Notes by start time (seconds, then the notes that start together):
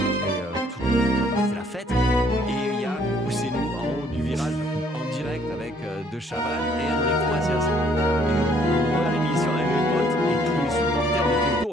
Already playing: G1
0.00 C5 C6
0.25 D4 A#4 D5 D#5 D6
0.52 C4 C5 C6
0.80 C2 A#3 A#4 A#5
1.35 G#3 G#4 D#5 G#5
1.89 B1 B3 B4 B5
2.30 A3 A4 A5
2.44 G#3 G#4 A4 D#5 G#5
2.84 F#3 F#4 F#5
2.97 A#1 G3 G4 D#5 G5
3.25 G#3 G#4 G#5
3.53 A#1 A#3 G4 A#4 D5 A#5
3.81 D3 D4 D5
4.08 D#2 D#3 D#4 D#5
4.64 A#4
4.93 C5
5.19 A#1 A#4
5.63 G#4
5.76 G4
6.03 G#4
6.30 D#2 A#3 F#4 A#4 D#5 F#5 A#5
6.47 D#5 A#5
6.59 B3 A#4 B4 F#5 B5
6.72 D#5 A#5
6.85 A#3 A#4 F#5 A#5
7.00 D#5 A#5
7.14 A#4 F#5
7.27 G#3 G#4 D#5 G#5 A#5
7.40 F#3 D#4 F#4 A#4 F#5
7.55 D#5 A#5
7.66 G#3 G#4 A#4 F#5 G#5
7.83 D#5 A#5
7.96 A#3 C#4 A#4 F#5 A#5
8.10 D#5 A#5
8.22 G#3 G#4 A#4 F#5 G#5
8.38 D#5 A#5
8.51 B3 G#4 D#5 F5 G#5 B5
8.64 F3 F4 F5 B5
8.78 D#5 G#5
8.91 F#3 F#4 F5 F#5 B5
9.05 G#3 G#4 D#5 G#5
9.20 F5 B5
9.32 F3 F4 D#5 F5 G#5
9.46 F5 B5
9.59 F#3 B3 F#4 D#5 F#5 G#5
9.73 F5 B5
9.87 D#5 G#5
9.99 G#3 G#4 F5 G#5 B5
10.13 F3 F4 D#5 F5 G#5
10.28 F5 B5
10.44 D#5 G#5
10.54 C#3 C#4 C#5 F5 B5
10.68 D2 A#3 F4 A#4 D5 A#5
10.83 F5 D6
10.95 D4 D5 A#5
10.99 D6
11.10 F5 D6
11.22 B3 D4 B4 D5 A#5 B5
11.38 F5 D6
11.51 D5 A#5